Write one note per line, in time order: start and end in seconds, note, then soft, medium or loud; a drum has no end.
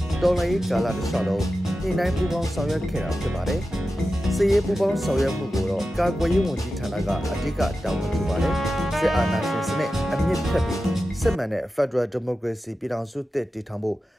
0.01 0.13 B3 soft
0.01 0.12 D#4 medium
0.01 0.12 F#4 medium
0.10 0.52 F#1 medium
0.10 0.32 D#3 loud
0.10 0.26 E3 medium
0.10 0.26 A#3 loud
0.10 0.26 C#4 medium
0.10 0.25 F#4 loud
0.10 kick medium
0.10 closed hi-hat medium
0.10 high conga soft
0.10 shekere medium
0.25 muted clean electric guitar stroke soft
0.25 high conga medium
0.25 shekere medium
0.36 kick medium
0.36 snare medium
0.36 closed hi-hat soft
0.36 claves medium
0.36 shekere medium
0.49 0.77 F#2 medium
0.49 0.72 C#3 medium
0.49 closed hi-hat soft
0.49 shekere soft
0.61 0.67 F#4 medium
0.61 0.67 A#4 medium
0.61 muted clean electric guitar stroke soft
0.61 closed hi-hat medium
0.61 shekere medium
0.74 1.13 C#2 medium
0.74 0.98 E3 medium
0.74 1.09 G#3 medium
0.74 1.09 C#4 medium
0.74 1.09 F#4 medium
0.74 1.09 A#4 loud
0.74 muted clean electric guitar stroke soft
0.74 snare soft
0.74 high conga medium
0.74 claves medium
0.87 1.03 E3 medium
0.87 1.03 A#3 medium
0.87 1.03 C#4 medium
0.87 1.02 F#4 medium
0.87 snare soft
0.87 open hi-hat medium
0.87 low conga medium
0.87 shekere soft
1.02 1.24 D#3 medium
1.02 muted clean electric guitar stroke soft
1.02 kick medium
1.02 snare medium
1.02 closed hi-hat soft
1.13 1.34 F#2 medium
1.13 1.28 E3 medium
1.13 1.28 A#3 medium
1.13 1.27 C#4 medium
1.13 1.27 F#4 medium
1.13 closed hi-hat medium
1.13 claves medium
1.13 shekere medium
1.28 muted clean electric guitar stroke soft
1.39 1.71 F#2 medium
1.39 1.61 C#3 medium
1.39 muted clean electric guitar stroke soft
1.39 kick medium
1.39 snare medium
1.39 closed hi-hat soft
1.39 high conga medium
1.39 shekere medium
1.53 closed hi-hat soft
1.53 claves medium
1.53 shekere soft
1.65 1.87 D#3 medium
1.65 1.80 E3 medium
1.65 1.79 A#3 medium
1.65 1.79 C#4 medium
1.65 1.78 F#4 medium
1.65 snare soft
1.65 closed hi-hat medium
1.65 high conga medium
1.65 shekere medium
1.79 1.89 F#1 medium
1.79 muted clean electric guitar stroke soft
1.79 snare soft
1.79 closed hi-hat soft
1.79 high conga medium
1.90 2.13 E3 medium
1.90 2.13 G#3 medium
1.90 2.13 C#4 medium
1.90 2.14 F#4 medium
1.90 2.14 G#4 medium
1.90 muted clean electric guitar stroke soft
1.90 closed hi-hat soft
1.90 low conga medium
1.90 claves medium
1.90 shekere soft
2.05 2.15 E1 medium
2.05 2.16 A#3 soft
2.05 2.16 C#4 soft
2.05 2.16 F#4 medium
2.05 kick medium
2.05 snare soft
2.05 closed hi-hat soft
2.05 shekere medium
2.16 2.29 F#1 medium
2.16 2.38 D#3 loud
2.16 2.32 E3 medium
2.16 2.32 A#3 medium
2.16 2.31 C#4 medium
2.16 2.31 F#4 medium
2.16 kick medium
2.16 closed hi-hat medium
2.16 shekere medium
2.31 muted clean electric guitar stroke soft
2.31 closed hi-hat soft
2.31 high conga medium
2.31 low conga medium
2.31 shekere medium
2.42 muted fingered electric bass stroke soft
2.42 kick medium
2.42 snare medium
2.42 closed hi-hat soft
2.42 claves medium
2.42 shekere medium
2.56 2.77 A#1 medium
2.56 2.79 C#3 medium
2.56 2.61 F#4 medium
2.56 2.62 G#4 loud
2.56 snare soft
2.56 closed hi-hat soft
2.56 shekere soft
2.69 2.83 G#3 medium
2.69 2.83 C#4 medium
2.69 2.83 F#4 medium
2.69 2.83 A#4 medium
2.69 muted clean electric guitar stroke soft
2.69 closed hi-hat medium
2.69 high conga soft
2.69 shekere medium
2.82 3.04 F#1 medium
2.82 3.04 E3 medium
2.82 muted clean electric guitar stroke soft
2.82 high conga medium
2.82 claves medium
2.95 3.09 E3 medium
2.95 3.09 A#3 medium
2.95 3.09 C#4 medium
2.95 3.08 F#4 medium
2.95 closed hi-hat medium
2.95 low conga medium
2.95 shekere soft
3.08 3.30 D#3 medium
3.08 3.30 G#3 medium
3.08 3.30 C#4 medium
3.08 3.30 F#4 medium
3.08 3.31 C#5 loud
3.08 muted clean electric guitar stroke soft
3.08 kick medium
3.08 snare medium
3.08 closed hi-hat soft
3.20 3.61 E1 loud
3.20 3.36 E3 medium
3.20 3.36 A#3 medium
3.20 3.35 C#4 medium
3.20 3.35 F#4 medium
3.20 closed hi-hat medium
3.20 claves medium
3.20 shekere medium
3.35 muted clean electric guitar stroke soft
3.35 closed hi-hat soft
3.46 3.68 C#3 medium
3.46 3.71 G#5 medium
3.46 muted clean electric guitar stroke soft
3.46 kick medium
3.46 snare medium
3.46 closed hi-hat medium
3.46 high conga medium
3.46 shekere medium
3.61 snare soft
3.61 closed hi-hat soft
3.61 claves medium
3.61 shekere soft
3.71 3.93 F#1 medium
3.71 3.87 E3 medium
3.71 4.07 G#3 medium
3.71 3.86 A#3 medium
3.71 4.07 C#4 medium
3.71 3.86 C#4 medium
3.71 4.07 F#4 medium
3.71 3.86 F#4 medium
3.71 4.07 A#4 medium
3.71 3.96 F#5 medium
3.71 closed hi-hat medium
3.71 high conga medium
3.71 shekere medium
3.87 muted clean electric guitar stroke soft
3.87 snare soft
3.87 closed hi-hat soft
3.87 high conga medium
3.97 4.10 F#2 medium
3.97 4.20 E3 medium
3.97 4.22 E5 medium
3.97 muted clean electric guitar stroke soft
3.97 kick medium
3.97 open hi-hat medium
3.97 low conga medium
3.97 claves medium
3.97 shekere soft
4.12 4.24 A#3 soft
4.12 4.24 C#4 medium
4.12 4.24 F#4 medium
4.12 muted fingered electric bass stroke soft
4.12 kick medium
4.12 shekere medium
4.24 4.68 G#1 medium
4.24 4.39 D#3 medium
4.24 4.46 F#3 loud
4.24 4.38 B3 loud
4.24 4.38 D#4 medium
4.24 4.38 F#4 medium
4.24 kick medium
4.24 closed hi-hat medium
4.24 shekere medium
4.37 muted clean electric guitar stroke soft
4.37 high conga medium
4.37 shekere medium
4.49 kick medium
4.49 snare medium
4.49 closed hi-hat soft
4.49 claves medium
4.49 shekere medium
4.63 4.91 G#2 medium
4.63 4.86 C#3 medium
4.63 snare soft
4.63 closed hi-hat soft
4.63 shekere soft
4.75 4.81 F#4 medium
4.75 4.81 A#4 medium
4.75 muted clean electric guitar stroke soft
4.75 closed hi-hat medium
4.75 high conga soft
4.75 shekere medium
4.88 5.28 D#2 medium
4.88 5.11 E3 medium
4.88 5.23 G#3 loud
4.88 5.23 C#4 medium
4.88 5.23 F#4 medium
4.88 5.23 B4 loud
4.88 muted clean electric guitar stroke soft
4.88 high conga medium
4.88 claves medium
5.01 5.16 D#3 medium
5.01 5.15 B3 medium
5.01 5.15 D#4 medium
5.01 5.14 F#4 medium
5.01 open hi-hat medium
5.01 high conga medium
5.01 low conga medium
5.01 shekere soft
5.15 muted clean electric guitar stroke soft
5.15 kick medium
5.15 snare medium
5.15 closed hi-hat soft
5.27 5.48 G#2 medium
5.27 5.42 D#3 medium
5.27 5.40 D#4 medium
5.27 5.40 F#4 medium
5.27 muted clean electric guitar stroke medium
5.27 snare soft
5.27 closed hi-hat medium
5.27 claves medium
5.27 shekere medium
5.41 muted clean electric guitar stroke soft
5.53 5.85 G#2 medium
5.53 5.75 C#3 medium
5.53 muted clean electric guitar stroke soft
5.53 kick medium
5.53 snare medium
5.53 closed hi-hat soft
5.53 high conga medium
5.53 shekere medium
5.67 closed hi-hat soft
5.67 claves medium
5.67 shekere soft
5.79 5.94 D#3 medium
5.79 5.93 B3 medium
5.79 5.93 D#4 medium
5.79 5.92 F#4 medium
5.79 muted clean electric guitar stroke medium
5.79 closed hi-hat medium
5.79 high conga medium
5.79 shekere medium
5.93 6.03 G#1 medium
5.93 muted clean electric guitar stroke soft
5.93 snare soft
5.93 closed hi-hat soft
6.05 6.27 E3 medium
6.05 6.27 G#3 medium
6.05 6.27 C#4 medium
6.05 6.27 F#4 medium
6.05 6.27 A#4 medium
6.05 muted clean electric guitar stroke soft
6.05 closed hi-hat soft
6.05 low conga medium
6.05 claves medium
6.05 shekere soft
6.19 6.29 F#1 medium
6.19 6.30 B3 soft
6.19 6.30 F#4 medium
6.19 kick medium
6.19 snare soft
6.19 closed hi-hat soft
6.19 shekere medium
6.30 6.42 G#1 medium
6.30 6.52 F#3 loud
6.30 6.45 B3 medium
6.30 6.45 D#4 loud
6.30 6.44 F#4 medium
6.30 muted clean electric guitar stroke medium
6.30 kick medium
6.30 closed hi-hat medium
6.30 high conga soft
6.30 shekere medium
6.45 muted clean electric guitar stroke soft
6.45 closed hi-hat soft
6.45 high conga medium
6.45 shekere medium
6.56 muted fingered electric bass stroke soft
6.56 kick medium
6.56 snare medium
6.56 closed hi-hat soft
6.56 claves medium
6.56 shekere medium
6.71 6.93 C#2 medium
6.71 6.93 C#3 medium
6.71 6.76 F#4 medium
6.71 6.76 A#4 loud
6.71 closed hi-hat soft
6.71 shekere soft
6.83 6.97 G#3 medium
6.83 6.97 C#4 medium
6.83 6.97 F#4 medium
6.83 6.98 G#4 medium
6.83 muted clean electric guitar stroke soft
6.83 closed hi-hat medium
6.83 high conga soft
6.83 shekere medium
6.96 7.19 G#1 medium
6.96 7.18 E3 medium
6.96 muted clean electric guitar stroke soft
6.96 snare soft
6.96 high conga medium
6.96 claves medium
7.08 7.23 D#3 medium
7.08 7.22 B3 medium
7.08 7.21 D#4 medium
7.08 7.21 F#4 medium
7.08 7.33 A#5 medium
7.08 closed hi-hat medium
7.08 high conga medium
7.08 low conga medium
7.08 shekere soft
7.22 7.44 D#3 medium
7.22 7.44 G#3 medium
7.22 7.44 C#4 medium
7.22 7.44 F#4 medium
7.22 7.45 A#4 loud
7.22 muted clean electric guitar stroke soft
7.22 kick medium
7.22 snare medium
7.22 closed hi-hat soft
7.34 7.76 F#1 loud
7.34 7.49 D#3 medium
7.34 7.48 B3 medium
7.34 7.48 D#4 medium
7.34 7.48 F#4 medium
7.34 7.59 G#5 medium
7.34 closed hi-hat medium
7.34 high conga soft
7.34 claves medium
7.34 shekere medium
7.49 muted clean electric guitar stroke soft
7.49 closed hi-hat soft
7.60 7.82 C#3 medium
7.60 7.84 F#5 medium
7.60 muted clean electric guitar stroke soft
7.60 kick medium
7.60 snare medium
7.60 closed hi-hat medium
7.60 high conga medium
7.60 shekere medium
7.74 snare soft
7.74 closed hi-hat soft
7.74 claves medium
7.74 shekere soft
7.86 8.07 G#1 medium
7.86 8.01 D#3 medium
7.86 8.08 D#3 medium
7.86 8.21 G#3 medium
7.86 8.36 G#3 medium
7.86 8.00 B3 medium
7.86 8.21 C#4 medium
7.86 8.00 D#4 medium
7.86 8.21 F#4 medium
7.86 8.00 F#4 medium
7.86 8.21 A#4 medium
7.86 8.11 D#5 medium
7.86 snare soft
7.86 closed hi-hat medium
7.86 high conga loud
7.86 shekere medium
7.90 8.37 G#2 medium
7.95 high conga medium
8.01 muted clean electric guitar stroke soft
8.01 snare soft
8.01 closed hi-hat soft
8.01 low conga medium
8.12 8.24 G#2 medium
8.12 8.34 E3 medium
8.12 8.37 C#5 medium
8.12 muted clean electric guitar stroke soft
8.12 kick medium
8.12 open hi-hat medium
8.12 low conga loud
8.12 claves medium
8.12 shekere soft
8.22 low conga medium
8.26 8.38 B3 soft
8.26 8.38 D#4 medium
8.26 muted clean electric guitar stroke medium
8.26 muted fingered electric bass stroke soft
8.26 kick medium
8.26 low conga medium
8.26 shekere medium
8.36 8.50 F#1 medium
8.36 8.58 E3 loud
8.36 8.53 E3 medium
8.36 8.52 A#3 medium
8.36 8.51 C#4 medium
8.36 8.51 F#4 medium
8.36 kick medium
8.36 snare soft
8.36 closed hi-hat medium
8.36 high conga soft
8.36 low conga medium
8.41 8.88 C#3 loud
8.41 8.88 C#4 loud
8.41 shekere medium
8.52 8.62 C#2 loud
8.52 muted clean electric guitar stroke soft
8.52 kick medium
8.52 shekere medium
8.63 8.95 F#1 medium
8.63 8.75 C#3 medium
8.63 muted clean electric guitar stroke soft
8.63 snare medium
8.63 closed hi-hat medium
8.63 claves medium
8.63 shekere loud
8.78 9.00 E3 medium
8.78 8.88 A#3 soft
8.78 8.88 C#4 medium
8.78 8.88 F#4 medium
8.78 closed hi-hat soft
8.78 high conga loud
8.78 shekere soft
8.89 9.45 D#3 loud
8.89 9.44 D#4 loud
8.89 muted clean electric guitar stroke soft
8.89 closed hi-hat medium
8.89 shekere medium
9.04 9.13 F#1 medium
9.04 high conga medium
9.04 claves medium
9.15 9.36 F#2 loud
9.15 9.37 D#3 medium
9.15 9.30 E3 medium
9.15 9.29 A#3 medium
9.15 9.29 C#4 medium
9.15 9.28 F#4 medium
9.15 kick medium
9.15 open hi-hat medium
9.15 low conga medium
9.15 shekere soft
9.30 muted clean electric guitar stroke soft
9.30 snare soft
9.30 closed hi-hat soft
9.41 9.68 C#3 medium
9.41 9.56 E3 medium
9.41 9.63 E3 medium
9.41 9.55 A#3 medium
9.41 9.67 C#4 loud
9.41 9.55 C#4 medium
9.41 9.55 F#4 medium
9.41 snare soft
9.41 closed hi-hat medium
9.41 high conga soft
9.41 claves medium
9.41 shekere medium
9.56 muted clean electric guitar stroke soft
9.67 9.92 C#3 medium
9.67 9.88 D#3 medium
9.67 9.91 C#4 medium
9.67 muted clean electric guitar stroke soft
9.67 snare soft
9.67 closed hi-hat medium
9.67 high conga loud
9.67 shekere medium
9.81 snare soft
9.81 claves medium
9.81 shekere soft
9.92 10.04 E1 medium
9.92 10.41 C#3 medium
9.92 10.07 E3 medium
9.92 10.06 A#3 medium
9.92 10.06 C#4 medium
9.92 10.41 C#4 medium
9.92 10.06 F#4 medium
9.92 snare soft
9.92 closed hi-hat medium
9.92 high conga medium
9.92 shekere loud
10.07 muted clean electric guitar stroke soft
10.07 muted fingered electric bass stroke soft
10.07 snare soft
10.07 high conga medium
10.18 10.30 A#1 medium
10.18 10.40 E3 medium
10.18 muted clean electric guitar stroke soft
10.18 kick medium
10.18 closed hi-hat soft
10.18 high conga medium
10.18 claves medium
10.18 shekere soft
10.33 10.42 D#2 medium
10.33 snare medium
10.33 closed hi-hat medium
10.33 shekere medium
10.44 10.64 E1 medium
10.44 10.94 A#2 medium
10.44 10.58 E3 medium
10.44 10.57 A#3 medium
10.44 10.93 A#3 loud
10.44 10.57 C#4 medium
10.44 10.57 F#4 medium
10.44 muted clean electric guitar stroke loud
10.44 kick medium
10.44 snare soft
10.44 closed hi-hat medium
10.44 high conga soft
10.44 low conga medium
10.44 shekere medium
10.58 muted clean electric guitar stroke soft
10.58 kick medium
10.58 shekere medium
10.69 10.82 C#3 medium
10.69 muted clean electric guitar stroke soft
10.69 snare medium
10.69 closed hi-hat soft
10.69 claves medium
10.69 shekere medium
10.84 11.04 F#2 medium
10.84 11.06 E3 medium
10.84 10.95 A#3 soft
10.84 10.96 C#4 medium
10.84 10.96 F#4 medium
10.84 snare soft
10.84 closed hi-hat medium
10.84 high conga loud
10.84 shekere soft
10.95 muted clean electric guitar stroke soft
10.95 closed hi-hat medium
10.95 high conga soft
10.95 shekere loud
11.09 11.19 F#1 medium
11.09 high conga medium
11.09 claves medium
11.21 11.36 F#1 medium
11.21 11.36 D#3 medium
11.21 11.36 E3 medium
11.21 11.36 A#3 medium
11.21 11.35 F#4 medium
11.21 kick medium
11.21 open hi-hat medium
11.21 low conga medium
11.21 shekere soft
11.26 11.36 A#2 medium
11.26 11.36 A#3 medium